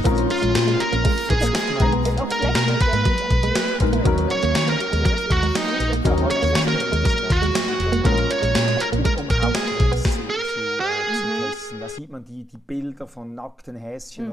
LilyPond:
<<
  \new Staff \with { instrumentName = "Lead electric guitar" } { \time 4/4 \key ees \minor \tempo 4 = 120 r8 f'4 bes'4 aes'8 aes'8. r16 | r8 bes'8 bes'8 ces''2 r8 | r8 des''8 des''16 bes'8. bes'8 ges'8 ees'8. r16 | r8 des''8 des''16 bes'8. bes'8 ges'4. |
bes'8 des''4 bes'8 bes'8 bes'8 aes'8. r16 | r8 bes'4 aes'4. r4 | }
  \new Staff \with { instrumentName = "Grand piano" } { \time 4/4 \key ees \minor <aes c' des' f' bes'>2.~ <aes c' des' f' bes'>8 <aes ces' ees' bes''>8~ | <aes ces' ees' bes''>2.~ <aes ces' ees' bes''>8 <aes ces' ees' bes'>8 | <ges des' ees' bes'>1 | <ges des' ees' bes'>1 |
<aes des' f' aes' bes'>2.~ <aes des' f' aes' bes'>8 r8 | r1 | }
  \new Staff \with { instrumentName = "Clean electric guitar" } { \clef bass \time 4/4 \key ees \minor bes16 r8 aes16 r16 aes16 r16 bes16 aes16 r8 bes16 aes16 r8 ces'16 | aes16 r8 bes16 r16 bes16 r16 aes16 ges16 r8 aes16 ges16 r8 bes16 | ees'16 r8 bes16 r16 bes16 r16 aes16 ges16 r8 aes16 ges16 r8 bes16 | ees'16 r8 bes16 r16 bes16 r16 aes16 ges16 r8 aes16 ges16 r8 bes16 |
bes16 r8 aes16 r16 aes16 r16 bes16 aes16 r8 bes16 aes16 r8 ces'16 | r1 | }
  \new Staff \with { instrumentName = "Fingered electric bass" } { \clef bass \time 4/4 \key ees \minor bes,,8 r16 bes,,16 bes,8 r16 bes,,16 r8 bes,,8 r8 ces,8~ | ces,8 r16 ces,16 ces8 r16 aes,16 r8 ces,8 r8 bes,,8 | ees,8 r16 ees,16 ees8 r16 ees,16 r8 ees,8 r8 bes,,8 | ees,8 r16 ees,16 ees8 r16 ees,16 r8 ees,8 r8 f,,8 |
bes,,8 r16 bes,,16 bes,8 r16 bes,,16 r8 bes,,8 r8 ces,8 | r1 | }
  \new DrumStaff \with { instrumentName = "Drums" } \drummode { \time 4/4 <hh bd>16 hh16 hh16 hh16 <hh sn>16 hh16 hh16 hh16 <hh bd>16 hh16 <hh bd>16 hh16 <hh sn>16 hh16 <hh bd>16 hh16 | hh16 hh16 hh16 hh16 <hh sn>16 hh16 <hh bd>16 hh16 <hh bd>16 hh16 <hh bd>16 hh16 <hh sn>16 hh16 <hh bd>16 hh16 | <hh bd>16 hh16 hh16 hh16 <hh sn>16 hh16 hh16 hh16 <hh bd>16 hh16 <hh bd>16 hh16 <hh sn>16 hh16 hh16 hh16 | <hh bd>16 hh16 hh16 hh16 <hh sn>16 hh16 hh16 hh16 <hh bd>16 hh16 <hh bd>16 hh16 <hh sn>16 hh16 hh16 hh16 |
<hh bd>16 hh16 hh16 hh16 <hh sn>16 hh16 hh16 hh16 <hh bd>16 hh16 <hh bd>16 hh16 <hh sn>16 hh16 <hh bd>16 hh16 | <bd sn>4 r4 r4 r4 | }
>>